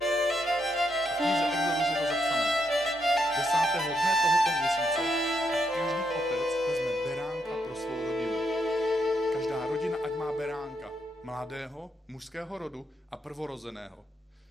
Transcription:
0.01 D5
0.30 E5
0.46 F5
0.61 G5
0.75 F5
0.90 E5
1.05 G5
1.19 D4 F5
1.50 G5
1.80 F5
1.96 D5
2.10 E5
2.70 D5
2.85 E5
3.01 F5
3.17 A5
3.32 G5
3.48 A5
3.63 G5
3.79 B5
3.95 A5
4.46 G5
4.62 F5
4.79 D5
4.96 E4 E5
5.51 D5
5.70 C5
6.11 B4
7.45 A3
7.69 E4 A4

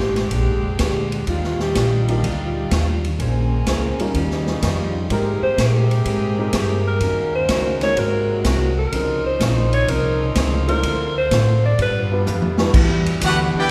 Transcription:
Already playing: G#1 A#2 D3 G#3 C4 D4 G4
0.00 snare
0.15 snare, ride
0.31 A#1 A#2 G#3 D4 G4, kick, ride
0.47 G#1
0.64 F1
0.79 D2 A#2 G#3 D4, kick, snare, hi-hat pedal, ride
0.83 G4
1.12 ride
1.26 D#2 D#3 G3 D4 D#4 F4, kick, ride
1.31 F4
1.44 snare
1.60 G4, snare
1.75 A#1 D#3 G3 D4 F4, kick, snare, hi-hat pedal, ride
2.08 A#3 D4 D#4 F4 G4, ride
2.22 D2 D#3 G3 D4 F4, kick, ride
2.70 D#2 D#3 G3 D4 F4, kick, snare, hi-hat pedal, ride
3.04 ride
3.18 A#1 G#3 A#3 C4 C#4 G#4 C5, kick, ride
3.66 C#2 A#3 C#4 G#4 C5, kick, snare, hi-hat pedal, ride
3.99 G3 C#4 D#4 F4 A#4, muted upright bass stroke, ride
4.14 D#2 C#3 D#3 F3 G3 C#4 D#4 F4, kick, ride
4.31 snare
4.47 snare
4.62 F2 D#3 G3 C#4 F4, kick, snare, hi-hat pedal, ride
5.09 G#2 C3 G#3 A#3 C4 D#4 G4 G#4 A#4, kick, ride
5.42 C5, muted upright bass stroke
5.57 A#2 G#3 C4 G4 A#4, kick, snare, hi-hat pedal, ride
5.91 ride
6.04 G#2 G#3 C4 G4 A#4, kick, ride
6.38 G#3 C4 D#4 G4 A#4
6.53 G2 G#3 C4 G4 A#4, kick, snare, hi-hat pedal, ride
6.87 A#4
7.00 D#2 C#3 D#3 F#3 C#4 D#4 F#4, kick, ride
7.04 A#4
7.35 C5
7.48 C#2 D#3 C#4 F#4 A#4, kick, snare, hi-hat pedal, ride
7.81 G#3 C4 D#4 F#4 A#4 C#5, snare, ride
7.95 G#1 C3 G#3 C4 F#4 A#4, kick, ride
7.99 F#4 A#4
8.44 C2 G#3 C4 F#4 A#4, kick, snare, hi-hat pedal, ride
8.78 A#4
8.92 C#2 C#3 F3 C4 C#4 D#4, kick, ride
9.24 C5, muted upright bass stroke
9.40 A#1 C#3 F3 C4 D#4, kick, snare, hi-hat pedal, ride
9.73 C#5, ride
9.87 C2 C#3 F3 C4 D#4 A#4, kick, ride
10.35 C#2 C#3 F3 C4 D#4, kick, snare, hi-hat pedal, ride
10.68 A3 D4 E4 F4 A#4 C5, ride
10.83 D2 D3 A3 C4 F4 A4, kick, ride
11.18 C5
11.31 A2 D3 C4 F4 A4, kick, snare, hi-hat pedal, ride
11.66 D5
11.77 G2 G3 B3 D4 F4, kick, ride
11.82 B4
12.12 B3 D4 F4 G4 B4
12.26 F2 G3 D4 F4 B4, hi-hat pedal, mid tom
12.42 mid tom
12.58 G3 D4 E4 F#4 B4, snare
12.73 E2 D3 E3 G3 B3 D4 E4, kick, crash
12.78 G4
13.06 ride
13.21 D2 E3 B3 D4 F#4 G4 F#5, kick, hi-hat pedal, ride
13.25 B4
13.54 B3 D4 G4 G5, muted upright bass stroke
13.58 E4 B4 D5

